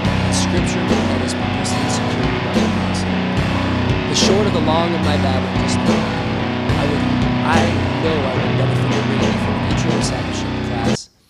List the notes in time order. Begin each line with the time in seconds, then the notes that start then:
0.04 B0 B1 F#2 B2, kick, open hi-hat
0.56 B1 F#2 B2, kick
0.87 F#1 B1 F#2 B2, snare, open hi-hat
1.39 G1 B1 F#2 B2
1.69 A1 B1 F#2 B2, open hi-hat
2.22 B1 F#2 B2, kick
2.53 F#1 B1 F#2 B2, snare, open hi-hat
3.06 B1 F#2 B2
3.37 B0 B1 F#2 B2, kick, open hi-hat
3.89 B1 F#2 B2, kick
4.19 F#1 B1 F#2 B2, snare, open hi-hat
4.72 B1 F#2 B2
5.02 F#1 B1 F#2 B2, open hi-hat
5.55 G1 B1 F#2 B2, kick
5.86 A1 B1 F#2 B2, snare, open hi-hat
6.38 B1 F#2 B2
6.69 B0 B1 F#2 B2, kick, open hi-hat
7.21 B1 F#2 B2, kick
7.52 F#1 B1 F#2 B2, snare, open hi-hat
8.04 G1 B1 F#2 B2
8.35 A1 B1 F#2 B2, high tom
8.88 B1 F#2 B2, snare
9.18 F#1 B1 F#2 B2, snare
9.44 mid tom
9.70 B1 F#2 B2, kick
9.88 snare
10.00 B0 B1 F#2 B2, kick, open hi-hat
10.84 E1, snare, open hi-hat